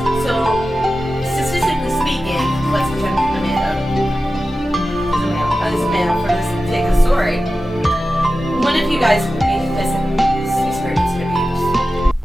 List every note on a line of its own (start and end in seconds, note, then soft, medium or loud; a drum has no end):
0.00 1.58 F2 medium
0.00 4.69 C3 medium
0.00 1.60 F3 medium
0.00 1.58 A3 medium
0.00 0.43 C4 medium
0.00 0.83 G4 medium
0.00 1.57 G4 medium
0.00 1.58 F5 medium
0.05 1.69 A3 medium
0.05 0.46 B5 medium
0.44 1.21 C4 medium
0.44 0.85 A5 medium
0.83 2.77 G4 medium
0.83 1.64 G5 medium
1.21 2.00 C4 medium
1.61 4.70 C2 medium
1.61 4.73 E3 medium
1.61 4.70 G3 medium
1.61 7.80 D4 medium
1.61 10.92 D5 medium
1.61 2.02 A5 medium
2.00 3.15 C4 medium
2.00 2.40 B5 medium
2.38 3.56 D4 medium
2.38 3.19 C6 medium
2.77 3.95 G4 medium
3.17 4.80 C4 medium
3.17 3.57 A5 medium
3.56 4.34 D4 medium
3.56 4.30 G5 medium
3.96 4.81 G4 medium
4.34 7.87 D4 medium
4.73 7.82 D2 medium
4.73 7.81 A2 medium
4.73 7.82 F3 medium
4.73 5.10 F3 medium
4.73 5.13 D6 medium
5.11 6.27 F3 soft
5.11 5.52 C6 medium
5.50 6.66 A3 medium
5.50 6.11 B5 medium
6.10 6.28 A5 medium
6.28 7.84 F3 medium
6.28 7.42 F5 medium
6.68 7.44 A3 medium
7.46 7.92 A3 medium
7.84 10.93 C2 medium
7.84 12.11 C3 medium
7.84 10.95 E3 medium
7.84 10.93 E3 medium
7.84 10.93 G3 medium
7.84 8.25 D6 medium
7.84 kick loud
7.84 closed hi-hat medium
8.23 9.40 C4 soft
8.23 8.98 C6 medium
8.62 9.78 D4 medium
8.62 snare medium
8.62 closed hi-hat medium
9.02 10.18 G4 medium
9.02 9.42 F5 medium
9.40 11.34 C4 medium
9.40 10.17 G5 medium
9.40 kick medium
9.40 closed hi-hat medium
9.79 10.56 D4 soft
10.18 11.38 G4 medium
10.18 10.99 G5 medium
10.18 snare loud
10.18 closed hi-hat medium
10.57 11.04 D4 medium
10.96 12.11 F2 medium
10.96 12.11 F3 medium
10.96 12.11 A3 medium
10.96 12.11 G4 medium
10.96 12.11 F5 medium
10.96 11.37 A5 medium
10.96 kick medium
10.96 closed hi-hat medium
11.35 12.11 A3 soft
11.35 11.75 B5 medium
11.74 12.11 C4 medium
11.74 12.11 C6 medium
11.74 snare medium
11.74 closed hi-hat medium